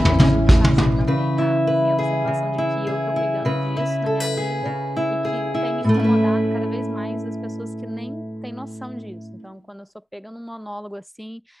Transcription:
Already playing: upright bass A1, steel-string acoustic guitar A2 E3 C#4 E4 B4
0.05 floor tom
0.19 steel-string acoustic guitar C#4, mid tom
0.47 steel-string acoustic guitar A2, kick, floor tom
0.64 mid tom
0.77 steel-string acoustic guitar B2, mid tom
1.07 steel-string acoustic guitar C#3 B4
1.38 steel-string acoustic guitar E4
1.67 steel-string acoustic guitar B4
1.99 steel-string acoustic guitar G#4
2.27 steel-string acoustic guitar C#3
2.58 steel-string acoustic guitar E4
2.87 steel-string acoustic guitar G#4
3.16 steel-string acoustic guitar E4
3.45 steel-string acoustic guitar C#3 B4
3.77 steel-string acoustic guitar E4
4.06 steel-string acoustic guitar A4
4.20 steel-string acoustic guitar B4
4.37 steel-string acoustic guitar G#4
4.65 steel-string acoustic guitar C#3
4.97 steel-string acoustic guitar E4
5.25 steel-string acoustic guitar G#4
5.54 steel-string acoustic guitar E4
5.84 steel-string acoustic guitar A2
5.89 steel-string acoustic guitar A3
5.94 steel-string acoustic guitar C#4
6.00 steel-string acoustic guitar E4
6.04 steel-string acoustic guitar B4

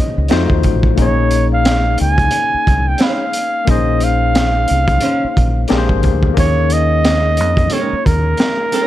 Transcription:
Already playing: tine electric piano A#3 C#4 D#4 G#4 C5 C#5, flugelhorn D#5
0.18 fingered electric bass C#2
0.28 fingered electric bass F2, nylon-string guitar A3 D#4 F#4 C5, tine electric piano A3 D#4 F4 F#4, snare, closed hi-hat
0.33 tine electric piano C5
0.50 fingered electric bass D#2, kick
0.63 fingered electric bass A1, kick, closed hi-hat
0.83 kick
0.96 fingered electric bass A#1, tine electric piano A#3 C#4 D#4, flugelhorn C#5, kick, closed hi-hat
1.01 tine electric piano G#4 C#5
1.31 closed hi-hat
1.53 flugelhorn F5
1.65 snare, closed hi-hat
1.98 fingered electric bass C#2, flugelhorn G#5, closed hi-hat
2.18 kick, closed hi-hat
2.31 closed hi-hat
2.54 muted fingered electric bass stroke
2.67 fingered electric bass C2, kick, closed hi-hat
2.88 flugelhorn G5
2.98 nylon-string guitar C#4 D#4 G#4 C5, snare, closed hi-hat
3.03 flugelhorn F5
3.33 closed hi-hat
3.65 fingered electric bass A#1, tine electric piano A#3 C#4 D#4, kick, closed hi-hat
3.70 tine electric piano G#4 C5, flugelhorn D#5
4.00 flugelhorn F5, closed hi-hat
4.35 snare, closed hi-hat
4.68 fingered electric bass C2, closed hi-hat
4.88 kick, closed hi-hat
5.01 nylon-string guitar C#4 D#4 G#4 C5, closed hi-hat
5.24 muted fingered electric bass stroke
5.37 fingered electric bass A#1, kick, closed hi-hat
5.68 fingered electric bass A#1, nylon-string guitar G#3 D4 G4 C5, tine electric piano A#3 D4 G4 G#4 A#4, snare, closed hi-hat
5.78 tine electric piano C5
5.89 fingered electric bass G#1, kick
6.03 fingered electric bass D2, kick, closed hi-hat
6.23 kick
6.34 fingered electric bass D#2, tine electric piano A#3 C#4 D#4, kick, closed hi-hat
6.39 tine electric piano G4 C#5, flugelhorn C#5
6.46 tine electric piano G#4
6.70 flugelhorn D#5, closed hi-hat
7.05 snare, closed hi-hat
7.37 fingered electric bass F2, closed hi-hat
7.57 kick, closed hi-hat
7.70 nylon-string guitar G#3 C#4 D#4 A#4, flugelhorn C#5, closed hi-hat
7.93 muted fingered electric bass stroke
8.06 fingered electric bass D#2, flugelhorn A#4, kick, closed hi-hat
8.37 muted nylon-string guitar stroke, snare, closed hi-hat
8.72 nylon-string guitar G#3 C#4 D#4 A#4, closed hi-hat

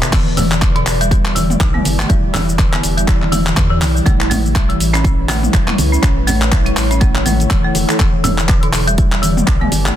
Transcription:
Already playing: ambient pad B4 D5, swell
0.02 marimba D3, clap, closed hi-hat, cabasa
0.12 sub bass E1, marimba E3, ambient pad E4 G4, kick, clap, closed hi-hat, crash, high conga, cabasa
0.37 marimba E3, open hi-hat, mid tom, muted conga, low conga, cabasa
0.52 clap, cabasa
0.62 marimba D3, kick, clap, closed hi-hat, cabasa
0.76 marimba B2, closed hi-hat, muted conga
0.86 sub bass E1, clap, open hi-hat, cabasa
1.01 marimba G3, closed hi-hat, cabasa
1.11 marimba G3, kick, closed hi-hat, muted conga, high conga, cabasa
1.25 clap
1.36 marimba E3, open hi-hat, high conga, cabasa
1.50 mid tom, muted conga, cabasa
1.60 sub bass B1, marimba D3, kick, clap, closed hi-hat, low conga, cabasa
1.74 marimba B3, mid tom
1.85 sub bass G1, open hi-hat, muted conga, high conga, cabasa
1.99 marimba A3, clap, cabasa
2.09 sub bass E1, marimba G3, kick, closed hi-hat, high conga, cabasa
2.33 marimba E3, clap, open hi-hat, muted conga, low conga, cabasa
2.49 cabasa
2.58 marimba D3, kick, clap, closed hi-hat, cabasa
2.72 marimba B3, clap, closed hi-hat, muted conga
2.83 sub bass E1, open hi-hat, cabasa
2.98 marimba G3, closed hi-hat, cabasa
3.08 marimba E3, kick, clap, closed hi-hat, muted conga, cabasa
3.22 clap, high conga
3.32 marimba E3, open hi-hat, mid tom, high conga, cabasa
3.47 clap, muted conga, cabasa
3.57 sub bass E2, marimba D3, kick, clap, closed hi-hat, high conga, cabasa
3.70 marimba E3
3.81 sub bass B1, clap, open hi-hat, muted conga, high conga, cabasa
3.95 marimba G3, cabasa
4.06 sub bass A1, marimba A3, ambient pad A3 B4 C#5, kick, closed hi-hat, high conga, cabasa
4.21 clap
4.30 marimba A3, open hi-hat, mid tom, muted conga, low conga, cabasa
4.46 cabasa
4.55 marimba G3, kick, clap, closed hi-hat, cabasa
4.69 marimba E3, closed hi-hat, muted conga
4.80 sub bass A1, open hi-hat, cabasa
4.93 marimba C#4, clap, closed hi-hat, cabasa
5.04 marimba C#4, kick, closed hi-hat, muted conga, high conga, cabasa
5.29 marimba A3, clap, open hi-hat, high conga, cabasa
5.43 mid tom, muted conga, cabasa
5.53 sub bass E1, marimba G3, kick, clap, closed hi-hat, low conga, cabasa
5.68 marimba E4, clap, mid tom
5.78 sub bass C#2, open hi-hat, muted conga, high conga, cabasa
5.92 marimba C#4, cabasa
6.02 sub bass A1, marimba C#4, ambient pad A4, kick, clap, closed hi-hat, high conga, cabasa
6.27 marimba A3, open hi-hat, muted conga, low conga, cabasa
6.42 clap, cabasa
6.52 marimba G3, kick, clap, closed hi-hat, cabasa
6.66 marimba E4, closed hi-hat, muted conga
6.77 sub bass A1, clap, open hi-hat, cabasa
6.91 marimba C#4, closed hi-hat, cabasa
7.01 marimba A3, kick, closed hi-hat, muted conga, cabasa
7.15 clap, high conga
7.26 marimba A3, open hi-hat, mid tom, high conga, cabasa
7.40 closed hi-hat, muted conga, cabasa
7.50 sub bass E1, marimba E3, kick, clap, closed hi-hat, mid tom, high conga, cabasa
7.64 marimba A3
7.75 sub bass E1, open hi-hat, muted conga, high conga, cabasa
7.89 marimba A4, clap, cabasa
7.99 sub bass E1, marimba E3, ambient pad G4 D5, kick, clap, closed hi-hat, high conga, cabasa
8.24 marimba E3, open hi-hat, mid tom, muted conga, low conga, cabasa
8.38 clap, cabasa
8.49 marimba D3, kick, clap, closed hi-hat, cabasa
8.63 marimba B2, closed hi-hat, muted conga
8.73 sub bass E1, clap, open hi-hat, cabasa
8.87 marimba G3, closed hi-hat, cabasa
8.98 marimba G3, kick, closed hi-hat, muted conga, high conga, cabasa
9.12 clap
9.22 marimba E3, open hi-hat, high conga, cabasa
9.37 mid tom, muted conga, cabasa
9.47 sub bass B1, marimba D3, kick, clap, closed hi-hat, low conga, cabasa
9.61 marimba B3, mid tom
9.72 sub bass G1, open hi-hat, muted conga, high conga, cabasa
9.86 marimba A3, clap, cabasa

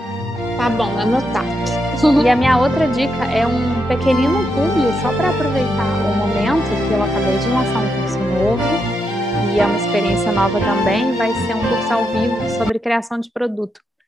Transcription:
Already playing: double bass section G2, harp G2 G3 A#3 D4 G4, viola section A#3, french horn section A#3, violin section G4 A#5, flute A#5
0.18 harp A#2
0.23 harp A#3
0.27 harp D4
0.32 double bass section A#1, trombone section A#2 D4, harp F4
0.36 cello section A#2, french horn section F3, viola section F4 A#4, trumpet A#4, flute F5, violin section F5
0.62 viola section D4 D5
0.87 french horn section G3, viola section F4 A#4, flute G5, violin section G5
1.13 viola section D4 D5
1.38 trombone section A#2 D4, french horn section F3, viola section F4 A#4, trumpet A#4, violin section A#4 F5, flute F5
1.64 viola section D4 D5, violin section D5
1.91 viola section F4 A#4, violin section C5
2.16 french horn section D3, viola section D4 D5, violin section A#4 D5, flute D5
2.25 harp F2
2.29 harp F3
2.34 harp C4
2.38 french horn section C3, harp F4
2.42 double bass section F1, timpani F2, cello section F2, trombone section C3 C4, viola section A3 A4, violin section A4 C5, trumpet A4, flute C5
2.69 viola section C4 C5
2.95 trombone section C3 C4, french horn section F3, viola section A3 A4, trumpet A4, violin section C5 F5, flute F5
3.21 viola section C4 C5, violin section A#4
3.46 viola section A3 A4, violin section A4
3.71 viola section C4 C5, violin section G4
3.96 trombone section C3 C4, viola section A3 A4, french horn section C4, violin section F4 C6, trumpet A4, flute C6
4.24 viola section C4 C5, violin section A4
4.32 harp G2
4.36 harp G3
4.41 harp A#3
4.45 double bass section G1, cello section G2, trombone section D3 A#3, viola section A3 A4, harp D4, flute G5
4.50 french horn section G3, violin section G4 G5, trumpet A4
4.74 viola section A#3 A#4, violin section A#4
4.99 trombone section D3 A#3, viola section A3 A4, french horn section A4, trumpet A4, violin section C5 A5, flute A5
5.26 viola section A#3 A#4, violin section A#4
5.50 trombone section D3 A#3, french horn section G3, viola section A3 A4, trumpet A4, violin section D5 G5, flute G5
5.76 viola section A#3 A#4, violin section C5
6.02 viola section A3 A4, violin section A#4
6.27 french horn section F3, viola section A#3 A#4, violin section F5, flute F5
6.36 harp C3
6.41 harp G3
6.45 harp C4
6.49 trombone section E3 C4, harp E4, violin section E5
6.54 double bass section C2, cello section C3, french horn section E3, viola section G3 E4, trumpet G4, violin section A4, flute E5
6.80 viola section C4 G4, violin section G4
7.03 trombone section E3 C4, viola section G3 E4, trumpet G4, violin section E5 G5, flute G5
7.07 french horn section G3
7.31 viola section C4 G4
7.56 viola section G3 E4, violin section D5
7.82 viola section C4 G4
8.06 viola section G3 E4, violin section C5
8.33 viola section C4 G4
8.40 harp A#2
8.44 harp A#3
8.49 harp D4
8.54 double bass section A#1, trombone section F3 D4, french horn section F3, harp F4, flute F5
8.58 cello section A#2, viola section D4 F4, trumpet A#4, violin section D5 F5
8.82 double bass section A#1, cello section A#2, viola section D4, violin section A#4
9.08 french horn section G3, violin section G5, flute G5
9.33 double bass section A#1, cello section A#2, viola section D4
9.58 double bass section A#1, cello section A#2, french horn section F3, trombone section F3 D4, viola section D4, trumpet A#4, violin section D5 F5, flute F5
10.09 double bass section A#1, cello section A#2, viola section D4, violin section C5
10.33 double bass section A#1, cello section A#2, french horn section D3, viola section D4, violin section A#4 D5, flute D5
10.43 harp F2
10.48 harp C4
10.52 harp F4
10.59 double bass section F1, cello section F2, trombone section F3 C4, french horn section A3, viola section C4, violin section A4 A5, trumpet C5, flute A5
10.84 double bass section F1, cello section F2, viola section C4, violin section C5
11.11 french horn section A#3, violin section A#4 A#5, flute A#5
11.35 double bass section F1, cello section F2, viola section C4, violin section A4
11.60 double bass section F1, cello section F2, trombone section F3 C4, french horn section A3, viola section C4, trumpet C5, violin section D5 A5, flute A5
11.87 violin section C5
12.13 double bass section F1, cello section F2, viola section C4
12.40 double bass section F1, cello section F2, french horn section F3, viola section C4, violin section F5, flute F5
12.48 harp G2
12.52 harp A#3
12.57 harp D4
12.61 double bass section G1, trombone section G3 A#3, violin section A#4, harp A5
12.66 cello section G2, french horn section D4, trumpet A4, flute D6

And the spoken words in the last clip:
Tá bom, anotado. E a minha outra dica é um pequenino publi, só para aproveitar o momento que eu acabei de lançar um curso novo e é uma experiência nova também. Vai ser um curso ao vivo sobre criação de produto,